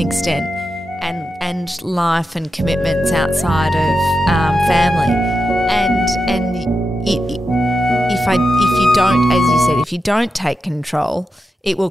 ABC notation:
X:1
M:3/4
L:1/8
Q:1/4=74
K:F#
V:1 name="Flute"
e2 f2 z2 | c2 a2 g2 | f4- f z | f2 d'2 c'2 |]
V:2 name="Grand piano"
[F,,A,CA]6 | [F,,,F,,] [A,Fc] [F,,,F,,] [A,Fc] [F,,,F,,] [A,Fc] | [A,,,A,,] [A,Fc] [A,,,A,,] [A,Fc] [A,,,A,,] [A,Fc] | [B,,,B,,] [A,Fd] [B,,,B,,] [A,Fd] [B,,,B,,] [A,Fd] |]